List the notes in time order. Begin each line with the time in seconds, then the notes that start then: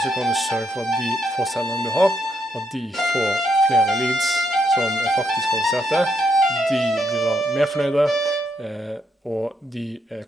0.00 G5
0.11 A5
0.23 G5
0.35 A5
0.50 G5
0.93 A5
1.22 G5
1.50 A5
2.94 F5
3.45 G5
3.88 F5
4.53 G5
4.72 F5
5.06 G5
5.29 A5
5.64 A#5
5.81 A5
5.94 G5
6.07 A5
6.19 G5
6.30 G5
6.42 F5
6.56 E5
6.97 D5
8.06 D5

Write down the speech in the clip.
så kan du sørge for at de få selgerne du har, at de får flere leads som er faktisk kvalifiserte. De blir da mer fornøyde, eh, og de eh,